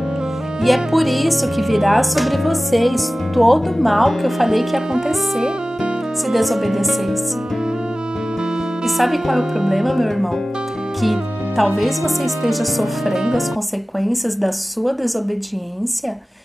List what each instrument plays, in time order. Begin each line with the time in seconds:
Already playing: nylon-string guitar F2 D#3 A3 C4
0.00 tenor saxophone C#4
0.20 tenor saxophone C4
0.41 tenor saxophone D#4
0.61 nylon-string guitar A#2 D#3 G#3 C#4, tenor saxophone F4
0.85 tenor saxophone D#4
1.04 nylon-string guitar D#3 G#3 C#4
1.28 tenor saxophone C#4
1.47 nylon-string guitar F2
1.69 nylon-string guitar D#3 G#3, tenor saxophone C4
2.15 tenor saxophone D#4
2.33 nylon-string guitar G2 F3 A#3 C#4
2.59 tenor saxophone C#4
2.76 nylon-string guitar F3 A#3 C#4
2.81 tenor saxophone C4
2.98 nylon-string guitar E3 A#3 D#4
3.20 nylon-string guitar F#2
3.62 nylon-string guitar E3 A#3 D#4
3.87 tenor saxophone C#4
4.05 nylon-string guitar F3 G#3 D#4 G4
4.29 tenor saxophone D#4
4.48 nylon-string guitar G#3 D#4 G4
4.92 nylon-string guitar C3, tenor saxophone F4
5.13 nylon-string guitar G#3 D#4 G4, tenor saxophone G4
5.58 tenor saxophone F4
5.79 nylon-string guitar C3 G3 A#3 D#4, tenor saxophone F4
6.02 tenor saxophone D#4
6.24 tenor saxophone C4
6.42 nylon-string guitar A3 C#4 D#4, tenor saxophone C#4
6.65 nylon-string guitar B2
6.86 nylon-string guitar A3 C#4 D#4, tenor saxophone C#4
7.07 nylon-string guitar A3 C#4 D#4
7.31 tenor saxophone B3
7.50 nylon-string guitar A#2 A3 D4 E4, tenor saxophone E4
7.74 tenor saxophone F4
7.96 tenor saxophone E4
8.15 nylon-string guitar A3 D4 E4
8.37 nylon-string guitar F3, tenor saxophone E4
8.59 nylon-string guitar A3 D4 E4
8.82 tenor saxophone E4
9.03 tenor saxophone F4
9.24 nylon-string guitar D#3 C#4 G4 C5
9.88 nylon-string guitar C#4 G4 C5
10.10 nylon-string guitar A#2
10.31 nylon-string guitar C#4 G4 C5
10.54 tenor saxophone G4
10.74 nylon-string guitar G3 C4 D#4, tenor saxophone G4
10.95 nylon-string guitar G#2, string section C4 G4 C5 D#5
10.99 tenor saxophone F4
11.20 tenor saxophone D#4
11.39 nylon-string guitar G3 C4 D#4
11.64 tenor saxophone D#4
11.82 nylon-string guitar D#3
12.03 nylon-string guitar G3 C4 D#4, tenor saxophone F4
12.28 tenor saxophone D#4
12.50 tenor saxophone D4
12.68 nylon-string guitar C3 D#3 A#3 D4, string section A#4 D5
12.94 tenor saxophone D#4
13.15 tenor saxophone D#4
13.33 nylon-string guitar D#3 A3 C#4, tenor saxophone F4
13.53 string section F4 A4 D#5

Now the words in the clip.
E é por isso que virá sobre vocês todo o mal que eu falei que ia acontecer se desobedecesse. E sabe qual é o problema, meu irmão? Que talvez você esteja sofrendo as consequências da sua desobediência